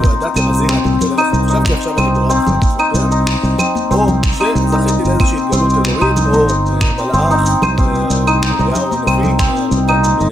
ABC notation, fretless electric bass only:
X:1
M:4/4
L:1/16
Q:1/4=93
K:Cm
V:1 name="Fretless electric bass" clef=bass
z2 C,,2 z C,, z2 C,,2 z2 C,,2 z G,,, | z2 C,,2 z C,, z2 C,,2 z2 C,,2 z G,,, | z2 C,,2 z C,,3 G,,,2 z2 G,,,2 z C,,- | C,, z C,,2 z C,, z2 C,,2 z2 C,,2 z G,,, |]